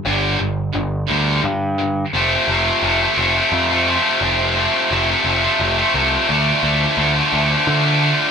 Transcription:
X:1
M:3/4
L:1/16
Q:1/4=87
K:F
V:1 name="Distorted electric guitar" clef=bass
[G,,D,G,]2 [G,,D,]2 [G,,D,]2 [G,,D,G,]2 [G,,D,]2 [G,,D,]2 | [F,,C,F,A,C]2 [C,F,A,C]2 [F,,C,F,A,C] [F,A,C] [C,F,A,C] [F,A,C]2 [F,A,C] [C,F,A,C]2 | [F,,C,F,A,C]2 [C,F,A,C]2 [F,,C,F,A,C] [F,A,C] [C,F,A,C] [F,A,C]2 [F,A,C] [C,F,A,C]2 | [D,F,A,D]2 [D,F,A,D]2 [D,F,A,D] [F,A,D] [D,F,A,D] [F,A,D]2 [F,A,D] [D,F,A,D]2 |]
V:2 name="Picked electric bass" clef=bass
G,,,2 G,,,2 G,,,2 D,,2 G,,4 | F,,,2 F,,,2 F,,,2 F,,,2 F,,4 | F,,,4 F,,,2 F,,,2 F,,,2 C,,2 | D,,2 D,,2 D,,2 D,,2 D,4 |]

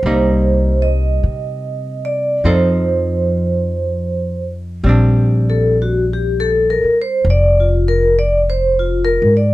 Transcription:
X:1
M:4/4
L:1/16
Q:"Swing" 1/4=50
K:Bb
V:1 name="Vibraphone"
c2 e4 d2 c6 z2 | z2 A _G =G A B c d F B d c F B d |]
V:2 name="Hollow-body jazz guitar"
[G,B,E]8 [F,CEA]8 | [G,CD]16 |]
V:3 name="Upright bass" clef=bass
C,,4 C,4 F,,8 | B,,,6 z2 F,,,6 _A,,2 |]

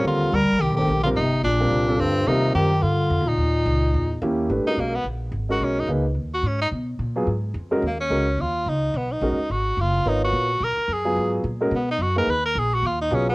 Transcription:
X:1
M:4/4
L:1/8
Q:"Swing" 1/4=216
K:Cphr
V:1 name="Grand piano"
[G,CFB]2 z3 [=A,=DGc] z [G,CFB] | z3 [G,CFB]2 [G,CF=A]3 | [G,CFB]3 z4 z | z6 [B,D_FG]2 |
[K:G#dor] [=A,=D=GB] [^G,CF^A]2 z4 [G,CFA]- | [G,CFA]2 [A,DGB] z4 z | z3 [F,B,EG] z3 [G,CFA] | z2 [G,CFA] z4 z |
z2 [G,CFA] z4 z | [B,EAc]3 z4 [F,B,EG]- | [F,B,EG]2 z [G,CFA] z3 [A,DGB] | z6 [F,B,EG]2 |]
V:2 name="Tenor saxophone"
F2 B2 G G2 F | E2 =D4 C2 | E2 G2 F3 E- | E6 z2 |
[K:G#dor] z D A, B, z3 F | C D z3 F C D | z8 | A, C3 E2 D2 |
B, D3 F2 E2 | D F3 A2 G2- | G z3 B, D F A | B A G F E D C B, |]
V:3 name="Bass clarinet" clef=bass
=D,2 G,2 E, E,2 D, | C,2 B,,4 G,,2 | C,2 E,2 =D,3 B,,- | B,,6 z2 |
[K:G#dor] z8 | z8 | z8 | z8 |
z8 | z8 | z8 | z8 |]
V:4 name="Upright bass" clef=bass
E,,2 (3=D,, C,, B,,, (3C,, B,,, G,,, B,,,2 | G,,,2 B,,,2 C,,2 =D,,2 | E,,2 _G,,2 =G,,2 (3F,, E,, C,, | E,,2 D,,2 _F,,2 E,,2 |
[K:G#dor] G,,, z B,,,2 A,,,2 G,,,2 | B,,,2 C,,2 D,,2 G,,2 | B,,2 A,,2 G,,2 E,,2 | D,,2 C,,2 D,,2 C,,2 |
B,,,2 A,,, z G,,,2 F,,,2 | G,,,2 A,,,2 B,,, z F,,2 | G,,2 A,,2 B,,2 F,,2 | D,,2 A,,,2 D,,2 B,,,2 |]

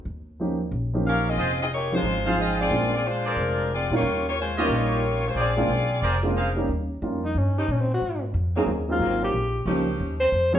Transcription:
X:1
M:4/4
L:1/8
Q:"Swing" 1/4=181
K:Ebmix
V:1 name="Trumpet section"
z8 | [FAce] z4 [FAcf]3 | z3 [ABc=d]3 z2 | z3 [FGde]3 z2 |
[ABc=d] z3 [ABcd] z [ABcf] z | z8 | z8 | z8 |]
V:2 name="Saxophone section"
z6 [DGBf] [CFAe]- | [CFAe] [CFAe] [B,EGd] [A,EFc]3 [CFAe] [CFA=d]- | [CFA=d] [CFAd] [A,=DFc] [A,DFB]3 [CFAd] [B,FG_d]- | [B,FGd] [B,FGd] [A,DFc] [G,DFB] [B,FGd]3 [A,DFc] |
[CFA=d]6 z2 | z8 | z8 | z8 |]
V:3 name="Alto saxophone"
z8 | z8 | z8 | z8 |
z8 | z3 E D E (3D C _G- | _G z4 F2 =G- | G2 z3 c2 d |]
V:4 name="Saxophone section"
z8 | z8 | z8 | z8 |
z8 | z4 z [F,DEG] z2 | z3 [_G,B,CA] z2 [G,B,CA] z | z2 [F,DEG]3 z3 |]
V:5 name="Grand piano"
z2 [F,B,DEG] z2 [F,B,DEG]3 | z3 [F,A,CEG] z [F,A,CEF]3 | [A,B,C=DF] z6 [G,B,_DEF] | z3 [G,B,DEF]3 z2 |
z [A,B,C=DF] z3 [A,B,CDF] z [G,B,_DEG] | z2 [G,B,DEF] z4 z | z3 [_G,B,CEA] z [G,B,CEA]3 | z2 [F,B,DEG] z4 [F,B,CDA] |]
V:6 name="Upright bass" clef=bass
E,,4 B,,,4 | F,,,4 A,,,4 | B,,,4 F,,,3 B,, | E,,4 B,,,4 |
B,,,2 _C,,2 F,,,4 | E,,2 F,,2 G,,2 B,,2 | A,,2 F,,2 E,,2 A,,,2 | B,,,2 D,,2 E,,2 F,,2 |]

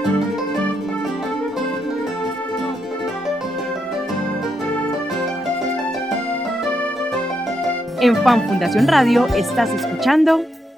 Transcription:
X:1
M:6/8
L:1/16
Q:3/8=118
K:F
V:1 name="Accordion"
A2 B2 c2 d2 z2 A2 | G2 A2 B2 c3- c/2 c/2 B2 | A8 z2 A2 | G2 d2 c2 c2 e2 d2 |
c4 B2 A4 d2 | c2 g2 f2 f2 a2 g2 | f4 e2 d4 d2 | c2 g2 f2 f2 z2 e2 |
d2 a2 g2 g2 z2 B2 | G2 d2 c2 c2 f2 e2 |]
V:2 name="Five-string banjo"
A2 B2 c2 d2 z2 A2 | G2 A4 c4 B2 | A8 z2 A2 | G2 d2 c2 c2 e2 d2 |
c4 B2 A4 d2 | c2 g2 f2 f2 a2 g2 | f4 e2 d4 d2 | c2 g2 f2 f2 z2 e2 |
d2 a2 g2 g2 z2 B2 | G2 d2 c2 c2 f2 e2 |]
V:3 name="Steel-string acoustic guitar"
[G,,D,G,B,DA]2 [G,B,DA] [G,B,DA]2 [G,B,DA] [G,,D,G,B,DA]2 [G,B,DA] [G,B,DA]2 [G,B,DA] | [F,CDA]2 [F,CDA] [CDA]2 [CDA] [F,CDA]2 [F,CDA] [CDA]2 [CDA] | [F,CFA]2 [F,CFA] [CFA]2 [CFA] [F,CFA]2 [F,CFA] [CFA]2 [CFA] | [F,CFG]4 [F,CFG]2 [F,CFG]4 [CFG]2 |
[G,,D,F,B,DG]4 [F,B,DG]2 [G,,D,F,B,DG]4 [F,B,DG]2 | [F,CFG]4 [F,CFG]2 [F,CFG]4 [CFG]2 | [B,CFB]4 [B,CFB]2 [B,CFB]4 [CFB]2 | [F,CFG]4 [F,CFG]2 [F,CFG]4 [CFG]2 |
[G,,D,F,B,DG]4 [F,B,DG]2 [G,,D,F,B,DG]4 [F,B,DG]2 | [F,CFG]4 [F,CFG]2 [F,CFG]4 [CFG]2 |]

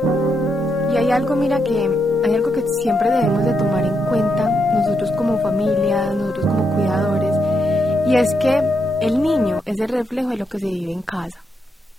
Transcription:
X:1
M:4/4
L:1/8
Q:1/4=75
K:Ebmix
V:1 name="Soft synth lead"
c d2 c B3 f | e2 e f e2 d c | e6- e e |]
V:2 name="Synth keys" clef=bass
[E,G,B,D_G=G]8 | [C,E,G,A,G]8 | [G,,E,G,B,DG]8 |]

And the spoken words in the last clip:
Y hay algo, mira, que hay algo que siempre debemos de tomar en cuenta nosotros como familia, nosotros como cuidadores, y es que el niño es el reflejo de lo que se vive en casa.